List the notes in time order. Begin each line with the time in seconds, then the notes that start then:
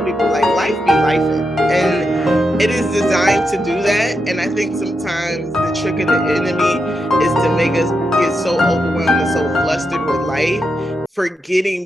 Already playing: C#2 C#5
0.00 G#3 A#3 F4
0.19 G#3 A#3 F4 G#4 F5
0.43 G#3 A#3 F4 C#5 A#5
0.68 G#3 A#3 F4
0.88 D#1 D#2 A#4 G5
1.13 D#3 A#3 D#4
1.37 D#3 A#3 D#4
1.57 D#3 A#3 D#4 G#4 F5
1.81 D#3 A#3 D#4 G4 D#5
2.06 D#3 A#3 D#4
2.26 F1 F2 D#4 C5
2.53 D#3 G#3 C4
2.78 D#3 G#3 C4
3.01 D#3 G#3 C4 G4 D#5
3.27 C#2 A#4 G5
3.57 F3 G#3 A#3
3.70 F5
3.85 D#1 D#2 G#4 D#5
4.16 D#3 G#3 C4
4.45 D#3 G#3 C4
4.72 D#3 G#3 C4
5.00 D#2
5.29 D#3 G3 A#3
5.55 G#1 D#5 D#6
5.69 D#2
5.83 D#3
5.97 G#3
6.08 C4 F5 F6
6.23 D#4
6.34 G#4
6.48 C5
6.59 G#4 D#5 D#6
6.74 C4
6.86 G#3
7.00 D#3
7.11 D#1 D#2 C5 C6
7.26 A#2
7.36 F3 A#4 A#5
7.51 G3
7.64 C#4
7.76 F4
7.89 G4
8.01 F4
8.12 G4 D#5 D#6
8.26 C#4
8.38 G3
8.50 F3
8.59 F1 F2 F5 F6
8.74 C3
8.85 D#3
8.96 G#3
9.07 C4 G5 G6
9.21 D#4
9.34 G#4
9.45 C5
9.55 C#2 F5 F6
9.70 C#3
9.82 F3
9.93 A#3 C#6
10.08 D#1 D#2 C5 C6
10.23 A#2
10.37 G3
10.51 A#3
10.62 D#4 A#4 A#5
10.77 G4
10.90 D#4